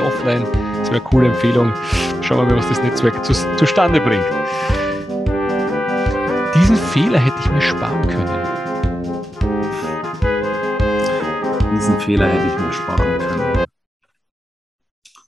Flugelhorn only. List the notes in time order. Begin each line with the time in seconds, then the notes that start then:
Already playing: C5
0.20 G#4
0.41 G4
0.60 G#4
1.16 C5
1.57 G#4
1.99 G4
2.20 G#4
2.37 G4
2.56 G#4
2.76 G4
2.96 G#4
3.18 G#4
3.35 C5
3.92 B4
4.31 C5
4.73 D5
5.30 G4
5.70 B4
6.11 C5
6.30 D5
6.69 G4
6.80 G#4
6.96 G4
7.10 G#4
7.50 C5
7.71 G#4
7.90 G4
8.06 F4
9.37 G#4
9.42 G4
9.82 G#4
10.03 G#4
10.22 B4
10.42 C5
10.80 C5
11.20 G#4
11.42 G4
11.52 B4
11.60 G#4
12.18 G4
12.57 G#4
12.98 B4
13.19 C5
13.38 B4
13.55 C5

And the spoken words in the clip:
offline. Das wäre eine coole Empfehlung. Schauen wir mal, was das Netzwerk zu, zustande bringt. Diesen Fehler hätte ich mir sparen können. Diesen Fehler hätte ich mir sparen können.